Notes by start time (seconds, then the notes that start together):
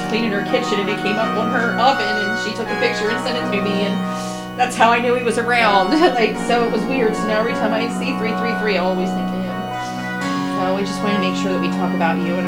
Already playing: D#2 A#2 F#3 A#3 D#4 F#4 A#4
0.46 D#3 D#4 D#5
0.82 F#3 F#4 F#5
1.02 F#3 F#4 F#5
1.18 B1 B2 D#3 F#3 D#4 F#4 D#5
1.56 F#3 F#4 F#5
2.65 G#3 G#4 G#5
3.01 F#3 F#4 F#5
3.21 D#3 D#4 D#5
3.38 B1 D#3 D#4 D#5
5.59 A#1 A#2 F#3 C#4 F#4 F#5
6.15 F#2 F#3 F#4
6.33 A#2 A#3 A#4
7.10 C#3 C#4 C#5
7.87 B1 F#2 B2 F#3 D#4 F#4
9.43 F#2 F#3 F#4
9.68 B2 B3 B4
9.94 B2 B3 B4
10.20 F#2 C#3 F#3 C#4 F#4 A#4 C#5, concert bass drum, crash
10.95 C#3 C#4 C#5
11.67 A#2 A#3 A#4
11.93 A#2 A#3 A#4
12.17 A#2 A#3 A#4
12.42 C#3 C#4 C#5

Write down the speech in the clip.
cleaning her kitchen and it came up on her oven and she took a picture and sent it to me. And that's how I knew he was around. like, so it was weird. So now every time I see 333, I always think of him. So I just wanted to make sure that we talk about you. And